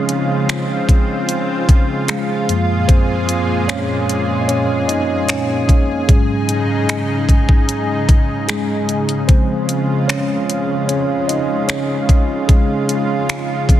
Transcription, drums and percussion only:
0.09 closed hi-hat medium
0.49 finger snap loud
0.49 closed hi-hat medium
0.89 kick medium
0.89 closed hi-hat medium
1.29 closed hi-hat medium
1.69 kick medium
1.69 closed hi-hat medium
2.08 finger snap loud
2.08 closed hi-hat medium
2.49 closed hi-hat medium
2.89 kick loud
2.89 closed hi-hat medium
3.29 closed hi-hat medium
3.69 finger snap loud
3.69 closed hi-hat medium
4.09 closed hi-hat medium
4.49 closed hi-hat medium
4.89 closed hi-hat medium
5.29 finger snap loud
5.29 closed hi-hat medium
5.69 kick medium
5.69 closed hi-hat medium
6.09 kick loud
6.09 closed hi-hat medium
6.49 closed hi-hat medium
6.89 finger snap loud
6.89 closed hi-hat medium
7.29 kick medium
7.29 closed hi-hat medium
7.49 kick medium
7.69 closed hi-hat medium
8.09 kick loud
8.09 closed hi-hat medium
8.49 finger snap loud
8.49 closed hi-hat medium
8.89 closed hi-hat medium
9.09 closed hi-hat medium
9.29 kick loud
9.29 closed hi-hat medium
9.69 closed hi-hat medium
10.09 finger snap loud
10.09 closed hi-hat medium
10.50 closed hi-hat medium
10.89 closed hi-hat medium
11.29 closed hi-hat medium
11.69 finger snap loud
11.69 closed hi-hat medium
12.09 kick medium
12.09 closed hi-hat medium
12.49 kick loud
12.49 closed hi-hat medium
12.89 closed hi-hat medium
13.29 finger snap loud
13.29 closed hi-hat medium
13.69 kick medium
13.69 closed hi-hat medium

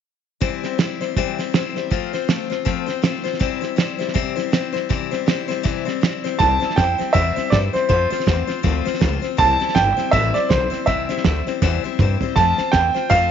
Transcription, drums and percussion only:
0.41 kick loud
0.41 snare soft
0.64 snare soft
0.79 snare loud
0.79 hi-hat pedal medium
1.01 snare soft
1.17 kick loud
1.17 snare soft
1.39 snare soft
1.54 snare loud
1.54 hi-hat pedal medium
1.76 snare soft
1.92 kick loud
1.92 snare soft
2.14 snare soft
2.29 snare loud
2.29 hi-hat pedal medium
2.51 snare soft
2.66 kick loud
2.66 snare soft
2.89 snare soft
3.04 snare loud
3.04 hi-hat pedal medium
3.26 snare soft
3.33 snare soft
3.41 kick loud
3.41 snare soft
3.63 snare soft
3.78 snare loud
3.78 hi-hat pedal medium
4.01 snare soft
4.08 snare soft
4.15 kick loud
4.15 snare soft
4.38 snare soft
4.53 snare loud
4.53 hi-hat pedal medium
4.76 snare soft
4.90 kick loud
4.90 snare soft
5.13 snare soft
5.28 snare loud
5.28 hi-hat pedal medium
5.50 snare soft
5.65 kick loud
5.65 snare soft
5.88 snare soft
6.03 snare loud
6.03 hi-hat pedal medium
6.26 snare soft
6.40 kick loud
6.40 snare soft
6.62 snare soft
6.70 snare soft
6.78 kick medium
6.78 snare loud
6.78 hi-hat pedal medium
7.00 snare soft
7.15 kick loud
7.15 snare soft
7.37 snare soft
7.52 kick medium
7.52 snare loud
7.52 hi-hat pedal medium
7.75 snare soft
7.90 kick loud
7.90 snare soft
8.12 snare soft
8.20 snare soft
8.27 kick medium
8.27 snare loud
8.27 hi-hat pedal medium
8.49 snare soft
8.64 kick loud
8.64 snare soft
8.86 snare soft
8.94 snare soft
9.01 kick medium
9.01 snare loud
9.01 hi-hat pedal medium
9.24 snare soft
9.39 kick loud
9.39 snare soft
9.61 snare soft
9.68 snare soft
9.76 kick medium
9.76 snare loud
9.76 hi-hat pedal medium
9.98 snare soft
10.13 kick loud
10.13 snare soft
10.35 snare soft
10.50 kick medium
10.50 snare loud
10.50 hi-hat pedal medium
10.73 snare soft
10.87 kick loud
10.87 snare soft
11.09 snare soft
11.17 snare soft
11.25 kick medium
11.25 snare loud
11.25 hi-hat pedal medium
11.47 snare soft
11.62 kick loud
11.62 snare medium
11.99 kick medium
11.99 hi-hat pedal medium
11.99 mid tom medium
12.21 floor tom medium
12.36 kick loud
12.36 snare soft
12.58 snare soft
12.73 kick medium
12.73 snare loud
12.73 hi-hat pedal medium
12.95 snare soft
13.11 kick loud
13.11 snare soft

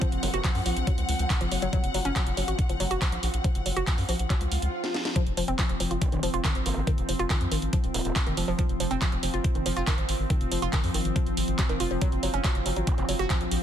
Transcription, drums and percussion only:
0.01 kick loud
0.01 closed hi-hat medium
0.12 closed hi-hat soft
0.23 open hi-hat loud
0.34 closed hi-hat medium
0.44 kick loud
0.44 clap loud
0.44 closed hi-hat medium
0.55 open hi-hat medium
0.66 open hi-hat loud
0.77 closed hi-hat medium
0.87 kick loud
0.87 closed hi-hat medium
0.98 closed hi-hat medium
1.09 open hi-hat loud
1.19 closed hi-hat medium
1.30 kick loud
1.30 clap loud
1.30 closed hi-hat loud
1.41 closed hi-hat medium
1.52 open hi-hat loud
1.62 closed hi-hat medium
1.73 kick loud
1.73 closed hi-hat medium
1.84 closed hi-hat medium
1.94 open hi-hat loud
2.05 closed hi-hat medium
2.16 kick loud
2.16 clap loud
2.16 closed hi-hat medium
2.27 closed hi-hat medium
2.37 open hi-hat loud
2.48 closed hi-hat medium
2.59 kick loud
2.59 closed hi-hat loud
2.69 closed hi-hat medium
2.80 open hi-hat loud
2.91 closed hi-hat medium
3.02 kick loud
3.02 clap loud
3.02 closed hi-hat loud
3.12 closed hi-hat medium
3.23 open hi-hat loud
3.34 closed hi-hat medium
3.44 kick loud
3.44 closed hi-hat loud
3.55 closed hi-hat medium
3.66 open hi-hat loud
3.77 closed hi-hat medium
3.87 kick loud
3.87 clap loud
3.87 closed hi-hat loud
3.98 open hi-hat medium
4.09 open hi-hat loud
4.19 closed hi-hat medium
4.30 kick loud
4.30 clap medium
4.30 closed hi-hat loud
4.41 closed hi-hat medium
4.52 open hi-hat loud
4.62 closed hi-hat medium
4.84 snare medium
4.94 snare medium
5.05 snare medium
5.16 kick loud
5.16 closed hi-hat loud
5.27 closed hi-hat soft
5.37 open hi-hat loud
5.48 closed hi-hat soft
5.59 kick loud
5.59 clap loud
5.59 closed hi-hat loud
5.69 closed hi-hat soft
5.80 open hi-hat loud
5.91 closed hi-hat soft
6.02 kick loud
6.02 closed hi-hat loud
6.12 closed hi-hat soft
6.23 open hi-hat loud
6.34 closed hi-hat soft
6.44 kick loud
6.44 clap loud
6.44 closed hi-hat loud
6.55 closed hi-hat soft
6.66 open hi-hat loud
6.87 kick loud
6.87 closed hi-hat medium
6.98 closed hi-hat soft
7.09 open hi-hat loud
7.19 closed hi-hat soft
7.30 kick loud
7.30 clap loud
7.30 closed hi-hat medium
7.41 closed hi-hat soft
7.52 open hi-hat loud
7.62 closed hi-hat soft
7.73 kick loud
7.73 closed hi-hat medium
7.84 closed hi-hat soft
7.94 open hi-hat loud
8.05 closed hi-hat soft
8.16 kick loud
8.16 clap loud
8.16 closed hi-hat loud
8.27 closed hi-hat soft
8.37 open hi-hat loud
8.59 kick loud
8.59 closed hi-hat medium
8.69 closed hi-hat soft
8.80 open hi-hat loud
8.91 closed hi-hat soft
9.02 kick loud
9.02 clap loud
9.02 closed hi-hat medium
9.12 closed hi-hat soft
9.23 open hi-hat loud
9.34 closed hi-hat soft
9.44 kick loud
9.44 closed hi-hat medium
9.55 closed hi-hat soft
9.66 open hi-hat loud
9.77 closed hi-hat soft
9.87 kick loud
9.87 clap loud
9.87 closed hi-hat medium
9.98 closed hi-hat soft
10.09 open hi-hat loud
10.30 kick loud
10.30 closed hi-hat medium
10.41 closed hi-hat soft
10.52 open hi-hat loud
10.62 closed hi-hat soft
10.73 kick loud
10.73 clap loud
10.73 closed hi-hat medium
10.84 open hi-hat medium
10.94 open hi-hat loud
11.05 closed hi-hat soft
11.16 kick loud
11.16 closed hi-hat medium
11.27 closed hi-hat soft
11.37 open hi-hat loud
11.48 closed hi-hat soft
11.59 kick loud
11.59 clap loud
11.59 closed hi-hat medium
11.69 closed hi-hat soft
11.80 open hi-hat loud
12.02 kick loud
12.02 closed hi-hat medium
12.12 closed hi-hat soft
12.23 open hi-hat loud
12.34 closed hi-hat soft
12.44 kick loud
12.44 clap loud
12.44 closed hi-hat medium
12.55 closed hi-hat soft
12.66 open hi-hat loud
12.76 closed hi-hat soft
12.87 kick loud
12.87 closed hi-hat medium
12.98 closed hi-hat soft
13.09 open hi-hat loud
13.19 closed hi-hat soft
13.30 kick loud
13.30 clap loud
13.30 closed hi-hat medium
13.41 closed hi-hat soft
13.51 open hi-hat loud

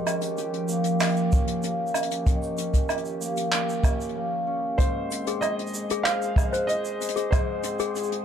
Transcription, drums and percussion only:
0.06 closed hi-hat medium
0.06 low woodblock medium
0.06 shaker medium
0.21 closed hi-hat medium
0.21 shaker soft
0.37 closed hi-hat soft
0.37 shaker medium
0.53 closed hi-hat soft
0.68 shaker medium
0.84 closed hi-hat medium
0.84 shaker soft
1.00 clap medium
1.00 closed hi-hat medium
1.00 low woodblock medium
1.00 shaker medium
1.02 closed hi-hat soft
1.04 closed hi-hat soft
1.06 closed hi-hat soft
1.09 closed hi-hat soft
1.11 closed hi-hat soft
1.17 shaker soft
1.32 kick loud
1.32 shaker medium
1.47 closed hi-hat medium
1.63 closed hi-hat medium
1.63 shaker soft
1.87 shaker soft
1.94 closed hi-hat soft
1.94 low woodblock medium
1.94 shaker medium
2.03 closed hi-hat medium
2.11 closed hi-hat medium
2.11 shaker medium
2.27 kick medium
2.27 closed hi-hat medium
2.27 shaker medium
2.42 shaker soft
2.58 closed hi-hat medium
2.58 shaker medium
2.74 kick medium
2.74 closed hi-hat medium
2.74 shaker soft
2.89 closed hi-hat soft
2.89 low woodblock medium
2.89 shaker soft
2.97 closed hi-hat soft
3.05 shaker soft
3.21 shaker medium
3.37 closed hi-hat medium
3.37 shaker soft
3.52 clap medium
3.52 closed hi-hat medium
3.52 shaker medium
3.69 shaker soft
3.84 kick medium
3.84 closed hi-hat medium
3.84 low woodblock medium
3.84 shaker medium
4.01 closed hi-hat soft
4.01 shaker soft
4.09 closed hi-hat soft
4.79 kick medium
4.79 closed hi-hat medium
4.79 shaker medium
5.11 closed hi-hat medium
5.11 shaker medium
5.27 closed hi-hat medium
5.27 shaker soft
5.42 closed hi-hat medium
5.42 low woodblock medium
5.42 shaker medium
5.59 closed hi-hat soft
5.67 shaker soft
5.74 shaker medium
5.90 closed hi-hat medium
5.90 shaker soft
6.06 clap medium
6.06 closed hi-hat medium
6.06 shaker medium
6.22 shaker soft
6.36 kick loud
6.36 low woodblock medium
6.36 shaker medium
6.54 closed hi-hat medium
6.54 shaker medium
6.69 closed hi-hat medium
6.69 shaker medium
6.85 shaker medium
7.01 closed hi-hat medium
7.01 shaker medium
7.09 closed hi-hat medium
7.16 closed hi-hat medium
7.16 shaker soft
7.32 kick loud
7.32 closed hi-hat medium
7.32 low woodblock medium
7.32 shaker medium
7.63 closed hi-hat medium
7.63 shaker medium
7.79 closed hi-hat medium
7.79 shaker medium
7.96 closed hi-hat soft
7.96 shaker medium
8.03 shaker soft
8.12 closed hi-hat medium

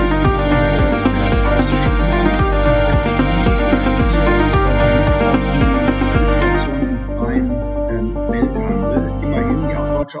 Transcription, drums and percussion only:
0.26 kick medium
0.52 mid tom medium
0.79 kick loud
1.33 kick medium
1.86 kick medium
2.40 kick medium
2.66 mid tom medium
2.93 kick medium
3.47 kick medium
4.00 kick medium
4.54 kick medium
4.81 mid tom medium
5.08 kick medium
5.61 kick loud
6.15 kick loud

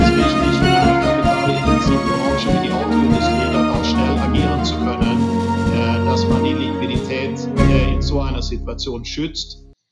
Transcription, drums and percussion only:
0.62 concert bass drum medium
0.62 snare medium
0.82 snare soft
1.03 snare soft
1.24 concert bass drum medium
1.24 snare medium
1.65 snare soft
1.86 concert bass drum medium
1.86 snare medium
2.49 concert bass drum medium
2.49 snare medium
2.69 snare soft
2.90 snare soft
3.12 concert bass drum medium
3.12 snare medium
3.74 concert bass drum medium
3.74 snare medium
3.94 snare soft
4.16 snare soft
4.37 concert bass drum medium
4.37 snare medium
5.01 concert bass drum medium
5.01 snare medium
5.65 concert bass drum medium
5.65 snare medium
6.30 concert bass drum medium
6.30 snare medium
6.95 concert bass drum medium
6.95 snare medium
7.59 concert bass drum medium
7.59 snare medium
7.59 crash medium

